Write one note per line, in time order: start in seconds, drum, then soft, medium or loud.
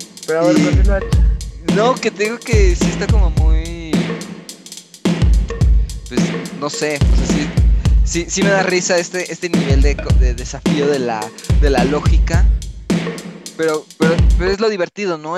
0.00 closed hi-hat medium
0.17 closed hi-hat soft
0.23 closed hi-hat medium
0.28 closed hi-hat medium
0.45 closed hi-hat soft
0.56 snare loud
0.56 closed hi-hat medium
0.73 kick loud
0.85 closed hi-hat medium
1.01 cross-stick medium
1.13 kick loud
1.13 closed hi-hat medium
1.41 closed hi-hat medium
1.69 snare loud
1.69 closed hi-hat medium
1.85 cross-stick medium
1.97 closed hi-hat medium
2.25 cross-stick soft
2.25 closed hi-hat medium
2.42 closed hi-hat soft
2.47 closed hi-hat medium
2.51 kick loud
2.51 snare medium
2.51 closed hi-hat soft
2.53 closed hi-hat medium
2.56 closed hi-hat soft
2.70 closed hi-hat soft
2.81 snare loud
2.81 closed hi-hat medium
3.09 kick loud
3.09 closed hi-hat medium
3.37 kick loud
3.37 closed hi-hat medium
3.65 closed hi-hat medium
3.93 snare loud
3.93 closed hi-hat medium
4.10 cross-stick soft
4.21 closed hi-hat medium
4.49 closed hi-hat medium
4.66 closed hi-hat soft
4.72 closed hi-hat medium
4.77 closed hi-hat medium
4.94 closed hi-hat soft
5.05 snare loud
5.05 closed hi-hat medium
5.22 kick loud
5.33 closed hi-hat medium
5.50 cross-stick soft
5.61 kick loud
5.61 closed hi-hat medium
5.89 closed hi-hat medium
6.06 closed hi-hat soft
6.17 snare loud
6.17 closed hi-hat medium
6.34 cross-stick soft
6.46 closed hi-hat medium
6.74 cross-stick soft
6.74 closed hi-hat medium
6.82 closed hi-hat medium
6.90 closed hi-hat soft
6.92 closed hi-hat soft
6.96 closed hi-hat medium
6.98 kick loud
6.98 closed hi-hat soft
7.02 snare medium
7.02 closed hi-hat soft
7.07 snare soft
7.07 closed hi-hat soft
7.11 closed hi-hat soft
7.18 snare soft
7.18 closed hi-hat soft
7.24 snare soft
7.30 snare loud
7.30 closed hi-hat medium
7.57 kick loud
7.57 closed hi-hat medium
7.85 kick loud
7.85 closed hi-hat medium
8.14 closed hi-hat medium
8.42 snare loud
8.42 closed hi-hat medium
8.58 cross-stick soft
8.70 closed hi-hat medium
8.98 closed hi-hat medium
9.14 closed hi-hat soft
9.20 closed hi-hat medium
9.26 closed hi-hat medium
9.42 closed hi-hat soft
9.54 snare loud
9.54 closed hi-hat medium
9.70 kick loud
9.82 closed hi-hat medium
9.99 cross-stick soft
10.10 kick loud
10.10 closed hi-hat medium
10.38 closed hi-hat medium
10.66 snare loud
10.66 closed hi-hat medium
10.83 cross-stick medium
10.94 closed hi-hat medium
11.22 cross-stick soft
11.22 closed hi-hat medium
11.38 closed hi-hat soft
11.44 closed hi-hat medium
11.50 kick loud
11.50 snare medium
11.50 closed hi-hat medium
11.67 closed hi-hat soft
11.78 snare loud
11.78 closed hi-hat medium
12.06 kick loud
12.06 closed hi-hat medium
12.34 kick loud
12.34 closed hi-hat medium
12.62 closed hi-hat medium
12.90 snare loud
12.90 closed hi-hat medium
13.07 cross-stick medium
13.18 closed hi-hat medium
13.46 closed hi-hat medium
13.63 closed hi-hat soft
13.68 closed hi-hat medium
13.74 closed hi-hat medium
13.90 closed hi-hat soft
14.02 snare loud
14.02 closed hi-hat medium
14.19 kick loud
14.30 closed hi-hat medium
14.47 cross-stick medium